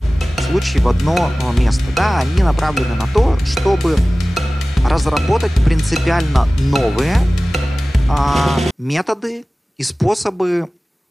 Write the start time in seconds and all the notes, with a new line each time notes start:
0.00 D#2
0.21 cross-stick, ride
0.38 C2, cross-stick, ride
0.62 ride
0.78 F2, kick, ride
1.00 ride
1.16 C#2, cross-stick, ride
1.40 ride
1.57 C2, kick, ride
1.79 ride
1.97 D#2, cross-stick, ride
2.21 ride
2.37 G#1, kick, ride
2.59 ride
2.76 C2, cross-stick, ride
3.00 ride
3.17 D#2, kick, ride
3.39 C#2, ride
3.57 C2, cross-stick, ride
3.81 open hi-hat, ride
3.97 F2, kick, hi-hat pedal, ride
4.20 ride
4.36 C#2, cross-stick, ride
4.61 ride
4.77 C2, kick, ride
4.99 ride
5.17 D#2, cross-stick, ride
5.40 ride
5.56 G#1, kick, ride
5.79 ride
5.95 C2, cross-stick, ride
6.20 ride
6.36 D#2, kick, ride
6.58 ride
6.75 A#1, cross-stick, ride
6.98 open hi-hat, ride
7.15 F2, kick, hi-hat pedal, ride
7.38 ride
7.54 C#2, cross-stick, ride
7.78 ride
7.94 C2, kick, ride
8.17 ride
8.35 D#2, snare
8.46 snare
8.57 snare
8.66 snare